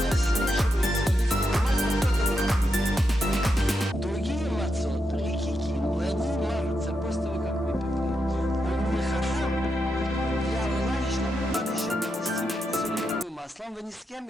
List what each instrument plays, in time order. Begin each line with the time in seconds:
0.00 cabasa
0.11 detuned saw bass G1, string section G3 F4 A#4, supersaw synth G3 D4 F4 A#4 F5, digital synth lead F6, kick, closed hi-hat, ride, cabasa
0.23 closed hi-hat, cabasa
0.35 open hi-hat, cabasa
0.47 detuned saw bass G1, supersaw synth G3 D4 F4 A#4 G5, digital synth lead G6, closed hi-hat, cabasa
0.59 kick, clap, closed hi-hat, ride, cabasa
0.71 closed hi-hat, cabasa
0.83 detuned saw bass G1, supersaw synth G3 D4 F4 A#4 A5, digital synth lead A6, open hi-hat, cabasa
0.95 closed hi-hat, cabasa
1.07 kick, closed hi-hat, ride, cabasa
1.19 closed hi-hat, cabasa
1.31 detuned saw bass G1, supersaw synth G3 D4 F4 A#4 E5, digital synth lead E6, open hi-hat, cabasa
1.43 closed hi-hat, cabasa
1.54 kick, clap, closed hi-hat, ride, cabasa
1.66 detuned saw bass G1, supersaw synth G3 D4 F4 A#4 G5, digital synth lead G6, closed hi-hat, cabasa
1.78 open hi-hat, cabasa
1.90 closed hi-hat, cabasa
2.02 detuned saw bass G1, supersaw synth G3 D4 F4 A#4 F5, digital synth lead F6, kick, closed hi-hat, ride, cabasa
2.14 closed hi-hat, cabasa
2.26 open hi-hat, cabasa
2.38 detuned saw bass G1, supersaw synth G3 D4 F4 A#4 G5, digital synth lead G6, clap, closed hi-hat, cabasa
2.50 kick, clap, closed hi-hat, ride, cabasa
2.62 closed hi-hat, cabasa
2.73 detuned saw bass G1, supersaw synth G3 D4 F4 A#4 A5, digital synth lead A6, open hi-hat, cabasa
2.85 closed hi-hat, cabasa
2.97 kick, snare, closed hi-hat, ride, cabasa
3.09 snare, closed hi-hat, cabasa
3.21 detuned saw bass G1, supersaw synth G3 D4 F4 A#4 E5, digital synth lead E6, open hi-hat, cabasa
3.33 snare, closed hi-hat, cabasa
3.45 kick, snare, clap, closed hi-hat, ride, cabasa
3.57 detuned saw bass G2, supersaw synth G3 D4 F4 A#4 G5, digital synth lead G6, snare, closed hi-hat, cabasa
3.69 snare, open hi-hat, cabasa
3.81 snare, closed hi-hat, cabasa
3.92 detuned saw bass D2, grand piano F3 A3 D4 E5, string section F3 D4 E5, supersaw synth A3 E4 F4 D5 E5, crash, downlifter
4.27 grand piano F3 A3 D4 E5
5.10 grand piano F3 A3 D4 E5
5.82 grand piano F3 A3 D4 E5, string section D5
6.18 grand piano F3 A3 D4 E5
7.73 detuned saw bass C2, grand piano E3 G3 C4 E4, supersaw synth G3 C4 E4 C5 E5, string section E4 C5 G5, riser
8.08 grand piano E3 G3 C4 E4
8.91 grand piano E3 G3 C4 E4
9.63 grand piano E3 G3 C4 E4
9.98 grand piano E3 G3 C4 E4
11.54 detuned saw bass D2, grand piano F3 A3 D4 E5, supersaw synth A3 E4 F4 D5 E5, string section D5, digital synth lead E6, snare, closed hi-hat, riser, cabasa
11.66 closed hi-hat, cabasa
11.78 open hi-hat, cabasa
11.89 detuned saw bass D2, grand piano F3 A3 D4 E4, supersaw synth A3 E4 F4 D5 F5, digital synth lead F6, closed hi-hat, cabasa
12.02 snare, closed hi-hat, cabasa
12.14 closed hi-hat, cabasa
12.26 detuned saw bass D2, supersaw synth A3 E4 F4 D5 G5, digital synth lead G6, open hi-hat, cabasa
12.38 closed hi-hat, cabasa
12.50 snare, closed hi-hat, cabasa
12.61 closed hi-hat, cabasa
12.72 detuned saw bass D2, grand piano F3 A3 D4, supersaw synth A3 E4 F4 D5 E5, digital synth lead E6, open hi-hat, cabasa
12.85 closed hi-hat, cabasa
12.97 snare, closed hi-hat, cabasa
13.09 detuned saw bass D2, supersaw synth A3 E4 F4 D5 F5, digital synth lead F6, closed hi-hat, cabasa